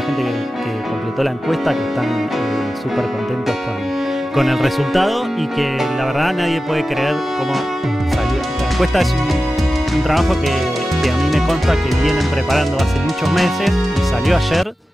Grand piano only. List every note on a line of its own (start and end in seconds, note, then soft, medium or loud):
0.00 0.86 B2 medium
0.00 0.26 B3 loud
0.00 0.26 C#4 loud
0.00 0.27 D#4 loud
0.00 0.27 F#4 loud
0.00 0.85 B4 medium
0.00 0.28 C#5 loud
0.26 0.53 B3 medium
0.26 0.53 C#4 medium
0.26 0.54 D#4 medium
0.26 0.54 F#4 medium
0.26 0.54 C#5 medium
0.54 0.82 B3 medium
0.54 0.83 C#4 medium
0.54 0.83 D#4 medium
0.54 0.83 F#4 medium
0.54 0.84 C#5 medium
0.83 1.68 E3 medium
0.83 1.40 G#3 medium
0.83 1.40 B3 medium
0.83 1.40 E4 medium
0.83 1.40 F#4 medium
0.83 1.41 B4 medium
1.42 1.70 G#3 medium
1.42 1.71 B3 medium
1.42 1.71 E4 medium
1.42 1.71 F#4 medium
1.42 1.71 A#4 medium
1.72 2.00 G#3 medium
1.72 2.00 B3 medium
1.72 2.00 E4 medium
1.72 2.00 F#4 medium
1.72 2.01 C#5 medium
2.02 2.29 G#3 medium
2.02 2.29 B3 medium
2.02 2.30 E4 medium
2.02 2.30 F#4 medium
2.02 2.30 B4 medium
2.30 2.58 G#3 medium
2.30 2.58 B3 medium
2.30 2.58 E4 medium
2.30 2.59 F#4 medium
2.30 2.59 B4 loud
2.59 2.86 G#3 medium
2.59 2.86 B3 medium
2.59 2.87 E4 medium
2.59 2.87 F#4 medium
2.59 2.88 B4 medium
2.88 3.16 G#3 medium
2.88 3.16 B3 medium
2.88 3.17 E4 medium
2.88 3.17 F#4 medium
2.88 3.17 G#4 medium
3.17 3.45 G#3 medium
3.17 3.46 B3 medium
3.17 3.46 E4 medium
3.17 3.46 F#4 medium
3.17 3.46 B4 medium
3.46 3.74 C#4 loud
3.46 3.75 F#4 loud
3.46 3.75 A#4 loud
3.76 4.03 C#4 medium
3.76 4.03 F#4 medium
3.76 4.05 A#4 medium
4.04 4.32 C#4 medium
4.04 4.33 F#4 medium
4.04 4.33 C#5 medium
4.33 4.61 C#4 medium
4.33 4.61 F#4 medium
4.33 4.62 C#5 medium
4.62 4.91 C#4 medium
4.62 4.91 F#4 medium
4.62 4.91 A#4 loud
4.92 5.20 C#4 medium
4.92 5.21 F#4 medium
4.92 5.21 G#4 medium
5.21 5.48 C#4 medium
5.21 5.49 F#4 medium
5.21 5.50 A#4 medium
5.49 5.78 C#4 medium
5.49 5.78 F#4 medium
5.49 5.79 A#4 medium
5.79 6.63 D3 medium
5.79 6.07 D4 loud
5.79 6.07 F#4 loud
5.79 6.08 A4 loud
6.08 6.35 D4 medium
6.08 6.36 F#4 medium
6.08 6.37 B4 medium
6.37 6.65 D4 medium
6.37 6.66 F#4 medium
6.37 6.66 A4 medium
6.67 6.93 D4 medium
6.67 6.94 F#4 medium
6.67 6.95 A4 medium
6.95 7.23 D4 medium
6.95 7.24 F#4 medium
6.95 7.24 A4 loud
7.25 7.52 D4 medium
7.25 7.53 F#4 medium
7.25 7.54 A4 medium
7.54 7.81 D4 medium
7.54 7.82 F#4 medium
7.54 7.83 A4 medium
7.83 8.11 D4 medium
7.83 8.10 F#4 medium
7.83 8.12 A4 medium
8.11 8.96 B2 medium
8.11 8.39 B3 loud
8.11 8.40 C#4 medium
8.11 8.40 D#4 medium
8.11 8.40 F#4 medium
8.11 8.41 C#5 loud
8.41 8.69 B3 medium
8.41 8.69 C#4 medium
8.41 8.69 D#4 medium
8.41 8.70 F#4 medium
8.41 8.70 C#5 medium
8.70 8.97 B3 medium
8.70 8.98 C#4 medium
8.70 8.98 D#4 medium
8.70 8.99 F#4 medium
8.70 8.98 C#5 medium
8.99 9.27 B3 medium
8.99 9.27 C#4 medium
8.99 9.28 D#4 medium
8.99 9.28 F#4 medium
8.99 9.28 C#5 medium
9.29 9.56 B3 medium
9.29 9.57 C#4 medium
9.29 9.57 D#4 medium
9.29 9.57 F#4 medium
9.29 9.57 C#5 loud
9.58 9.85 B3 medium
9.58 9.85 C#4 medium
9.58 9.86 D#4 medium
9.58 9.86 F#4 medium
9.58 9.86 C#5 medium
9.86 10.15 B3 medium
9.86 10.15 C#4 medium
9.86 10.15 D#4 medium
9.86 10.15 F#4 medium
9.86 10.16 C#5 medium
10.17 11.01 E3 medium
10.17 10.72 G#3 medium
10.17 10.73 B3 medium
10.17 10.73 E4 medium
10.17 10.73 F#4 medium
10.17 10.74 B4 medium
10.74 11.02 G#3 medium
10.74 11.02 B3 medium
10.74 11.02 E4 medium
10.74 11.03 F#4 medium
10.74 11.03 B4 medium
11.03 11.31 G#3 medium
11.03 11.31 B3 medium
11.03 11.31 E4 medium
11.03 11.32 F#4 medium
11.03 11.32 B4 medium
11.33 11.60 G#3 medium
11.33 11.60 B3 medium
11.33 11.61 E4 medium
11.33 11.61 F#4 medium
11.33 11.62 B4 medium
11.61 11.89 G#3 medium
11.61 11.90 B3 medium
11.61 11.90 E4 medium
11.61 11.91 F#4 medium
11.61 11.91 A#4 loud
11.91 12.19 G#3 medium
11.91 12.19 B3 medium
11.91 12.20 E4 medium
11.91 12.20 F#4 medium
11.91 12.20 B4 medium
12.20 12.48 G#3 medium
12.20 12.49 B3 medium
12.20 12.49 E4 medium
12.20 12.49 F#4 medium
12.20 12.50 B4 medium
12.50 12.78 G#3 medium
12.50 12.78 B3 medium
12.50 12.78 E4 medium
12.50 12.78 F#4 medium
12.50 12.79 B4 medium
12.79 13.06 C#4 loud
12.79 13.07 F#4 loud
12.79 13.08 A#4 loud
13.08 13.35 C#4 medium
13.08 13.36 F#4 medium
13.08 13.37 A#4 medium
13.36 13.65 C#4 medium
13.36 13.65 F#4 medium
13.36 13.66 C#5 medium
13.66 13.93 C#4 medium
13.66 13.94 F#4 medium
13.66 13.95 A#4 medium
13.95 14.22 C#4 loud
13.95 14.23 F#4 medium
13.95 14.24 C#5 loud
14.24 14.51 C#4 medium
14.24 14.52 F#4 medium
14.24 14.53 A#4 medium
14.53 14.63 C#4 medium
14.53 14.63 F#4 medium
14.53 14.63 A#4 medium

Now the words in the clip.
gente que, completó la encuesta, que están súper contentos con, con el resultado y que la verdad nadie puede creer cómo salió. La encuesta es un, un trabajo que, que a mí me consta que vienen preparando hace muchos meses y salió ayer,